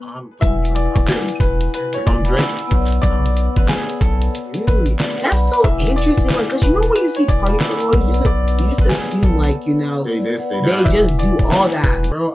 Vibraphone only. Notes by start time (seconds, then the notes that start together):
0.40 E4 B4
0.45 F#5 G#5
2.06 G#5
2.25 F#5 B5
2.38 B5 E6
2.60 B5 E6
2.67 B3 B4
2.72 C#5 F#5
2.78 D5
4.98 D5
5.18 B4 F#5
5.31 F#5 B5
5.52 D6
5.62 E4 B4
5.67 F#5 G#5
7.27 G#5
7.46 F#5 B5
7.59 E6
7.81 B5 E6
7.88 B3 B4
7.93 C#5 F#5
7.99 D5
10.19 D5
10.39 B4 F#5
10.53 F#5 B5
10.74 D6
10.84 E4 B4
10.88 F#5 G#5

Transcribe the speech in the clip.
I don't drink. I barely drink. If Mhm. I'm drinking, no, I don't drink like that. Really? That's so interesting. Like, cause you know when you see party promoters, just like, you just assume like you know They this, they they just do all that. bro,